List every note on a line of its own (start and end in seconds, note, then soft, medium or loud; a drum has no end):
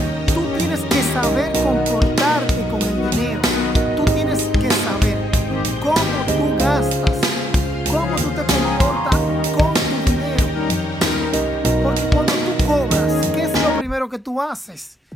0.00 0.20 D#2 medium
0.00 1.56 D#3 medium
0.00 1.52 G3 medium
0.00 1.22 C#4 medium
0.00 1.52 C#4 medium
0.00 1.22 D#4 medium
0.00 6.56 D#4 medium
0.00 1.23 G4 medium
0.00 1.52 G4 medium
0.00 1.23 A#4 medium
0.00 4.03 A#4 medium
0.00 1.23 D#5 loud
0.28 0.52 D#2 medium
0.28 kick loud
0.28 closed hi-hat medium
0.44 0.57 D#3 loud
0.44 0.57 C#4 loud
0.44 0.57 G4 loud
0.60 0.83 F2 loud
0.60 closed hi-hat medium
0.91 1.15 D#2 loud
0.91 1.18 D#3 loud
0.91 1.18 C#4 loud
0.91 1.18 G4 loud
0.91 snare loud
0.91 closed hi-hat loud
0.91 tambourine medium
1.22 1.46 C2 medium
1.22 1.44 C#4 medium
1.22 1.44 D#4 medium
1.22 1.44 G4 medium
1.22 1.45 A#4 medium
1.22 1.45 D#5 loud
1.22 closed hi-hat medium
1.54 1.78 B1 loud
1.54 2.45 B2 medium
1.54 4.04 F#3 medium
1.54 2.41 B3 medium
1.54 4.04 B3 medium
1.54 2.41 D#4 medium
1.54 2.42 F#4 medium
1.54 4.04 F#4 medium
1.54 2.42 A#4 medium
1.54 2.42 D#5 loud
1.54 closed hi-hat medium
1.70 1.84 D#3 medium
1.70 1.84 B3 medium
1.70 1.84 F#4 loud
1.86 closed hi-hat medium
2.02 2.25 B2 loud
2.02 kick loud
2.17 snare loud
2.17 closed hi-hat medium
2.17 tambourine medium
2.49 2.73 B1 medium
2.49 kick loud
2.49 closed hi-hat medium
2.81 3.04 B1 loud
2.81 closed hi-hat medium
2.96 3.10 D#3 loud
2.96 3.10 B3 loud
2.96 3.10 F#4 loud
3.12 3.36 D#2 loud
3.12 closed hi-hat medium
3.43 3.67 B1 loud
3.43 3.71 D#3 loud
3.43 3.71 B3 loud
3.43 3.71 F#4 loud
3.43 snare loud
3.43 closed hi-hat loud
3.43 tambourine medium
3.75 3.99 A1 medium
3.75 3.97 B3 medium
3.75 3.97 D#4 medium
3.75 3.97 F#4 medium
3.75 3.97 A#4 medium
3.75 3.98 D#5 medium
3.75 kick loud
3.75 closed hi-hat medium
4.07 4.31 G#1 loud
4.07 4.98 G#2 medium
4.07 9.08 G#3 medium
4.07 4.94 C4 medium
4.07 6.57 C4 medium
4.07 4.94 D#4 medium
4.07 4.94 G4 medium
4.07 4.94 G#4 medium
4.07 4.95 D#5 medium
4.07 6.57 G5 medium
4.07 kick loud
4.07 closed hi-hat medium
4.23 4.36 D#3 medium
4.23 4.36 C4 medium
4.23 4.36 G4 loud
4.39 closed hi-hat medium
4.54 4.78 G#2 loud
4.54 kick medium
4.70 snare loud
4.70 closed hi-hat medium
4.70 tambourine medium
5.02 5.25 G#1 medium
5.02 kick loud
5.02 closed hi-hat medium
5.33 5.57 G#1 loud
5.33 kick medium
5.33 closed hi-hat loud
5.49 5.62 D#3 medium
5.49 5.62 C4 loud
5.49 5.62 G4 loud
5.65 5.89 A#1 medium
5.65 closed hi-hat medium
5.96 6.20 G#1 loud
5.96 6.23 D#3 medium
5.96 6.23 C4 loud
5.96 6.23 G4 loud
5.96 snare loud
5.96 closed hi-hat loud
5.96 tambourine medium
6.27 6.52 D2 medium
6.27 6.49 C4 medium
6.27 6.50 D#4 medium
6.27 6.50 G4 medium
6.27 6.50 G#4 medium
6.27 6.50 D#5 loud
6.27 closed hi-hat medium
6.59 6.83 C#2 loud
6.59 7.50 C#3 medium
6.59 9.10 C#3 medium
6.59 7.46 C#4 medium
6.59 7.47 F4 medium
6.59 9.09 F4 medium
6.59 7.47 G#4 medium
6.59 9.10 C5 medium
6.59 7.47 C5 medium
6.59 7.47 F5 loud
6.59 closed hi-hat medium
6.75 6.89 F3 medium
6.75 6.89 C#4 medium
6.75 6.89 G#4 loud
6.91 closed hi-hat medium
7.07 7.31 C#3 loud
7.07 kick loud
7.23 snare loud
7.23 closed hi-hat medium
7.23 tambourine medium
7.54 7.78 C#2 loud
7.54 kick loud
7.54 closed hi-hat medium
7.86 8.09 C#2 medium
7.86 closed hi-hat medium
8.01 8.15 F3 loud
8.01 8.15 C#4 loud
8.01 8.15 G#4 loud
8.17 8.41 D#2 loud
8.17 closed hi-hat medium
8.49 8.73 C#2 loud
8.49 8.76 F3 loud
8.49 8.76 C#4 loud
8.49 8.76 G#4 loud
8.49 8.64 F5 medium
8.49 8.64 G#5 medium
8.49 snare loud
8.49 closed hi-hat loud
8.49 tambourine medium
8.65 8.80 G5 medium
8.65 8.80 A#5 medium
8.80 9.04 E2 medium
8.80 8.96 G#5 medium
8.80 8.96 C6 medium
8.80 kick loud
8.80 closed hi-hat medium
8.96 9.27 A#5 medium
8.96 9.26 C#6 medium
9.11 9.36 D#2 loud
9.11 11.62 D#3 medium
9.11 10.03 D#3 medium
9.11 11.62 G3 medium
9.11 9.99 C#4 medium
9.11 11.62 C#4 medium
9.11 9.99 D#4 medium
9.11 11.62 G4 loud
9.11 9.99 G4 medium
9.11 12.87 A#4 medium
9.11 10.00 A#4 medium
9.11 10.00 D#5 loud
9.11 kick loud
9.11 closed hi-hat medium
9.28 9.41 G3 medium
9.28 9.41 D#4 medium
9.28 9.41 A#4 loud
9.44 closed hi-hat medium
9.60 9.83 D#3 loud
9.60 kick loud
9.75 snare loud
9.75 closed hi-hat loud
9.75 tambourine medium
10.07 10.31 D#2 loud
10.07 kick loud
10.07 closed hi-hat medium
10.38 10.62 D#2 medium
10.38 kick medium
10.38 closed hi-hat medium
10.54 10.68 G3 loud
10.54 10.68 D#4 loud
10.54 10.68 A#4 loud
10.70 10.93 F2 loud
10.70 closed hi-hat medium
11.01 11.25 D#2 loud
11.01 11.28 G3 loud
11.01 11.28 D#4 loud
11.01 11.28 A#4 loud
11.01 snare loud
11.01 closed hi-hat loud
11.01 tambourine medium
11.32 11.57 C2 medium
11.32 11.55 C#4 medium
11.32 11.55 D#4 medium
11.32 11.55 G4 medium
11.32 11.55 A#4 medium
11.32 11.55 D#5 loud
11.32 closed hi-hat medium
11.64 11.88 B1 loud
11.64 12.55 B2 medium
11.64 12.90 D#3 medium
11.64 12.90 F#3 medium
11.64 12.52 B3 medium
11.64 12.90 B3 medium
11.64 12.52 D#4 medium
11.64 12.52 F#4 medium
11.64 12.90 F#4 medium
11.64 12.52 A#4 medium
11.64 12.52 D#5 medium
11.64 closed hi-hat medium
11.80 11.94 F#3 medium
11.80 11.94 D#4 medium
11.80 11.94 A#4 loud
11.96 closed hi-hat medium
12.12 12.36 B2 loud
12.12 kick loud
12.28 snare loud
12.28 closed hi-hat medium
12.28 tambourine medium
12.59 12.83 B1 loud
12.59 kick loud
12.59 closed hi-hat medium
12.90 13.22 D#2 loud
12.90 13.82 D#3 medium
12.90 13.82 G#3 medium
12.90 13.82 A#3 medium
12.90 13.66 C#4 medium
12.90 13.82 C#4 medium
12.90 13.67 D#4 medium
12.90 13.67 G#4 medium
12.90 13.82 G#4 medium
12.90 13.67 A#4 medium
12.90 13.21 D#5 loud
12.90 closed hi-hat medium
13.07 13.20 D#3 loud
13.07 13.20 C#4 loud
13.07 13.20 G#4 loud
13.22 13.46 F2 loud
13.22 13.52 D#5 medium
13.22 closed hi-hat medium
13.54 13.78 D#2 medium
13.54 13.82 D#3 loud
13.54 13.82 C#4 loud
13.54 13.82 A#4 loud
13.54 13.69 G#5 medium
13.54 snare medium
13.70 13.82 A#5 medium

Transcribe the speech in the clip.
tú tienes que saber comportarte con el dinero. Tú tienes que saber cómo tú gastas, cómo tú te comportas con tu dinero. Porque cuando tú cobras, ¿qué es lo primero que tú haces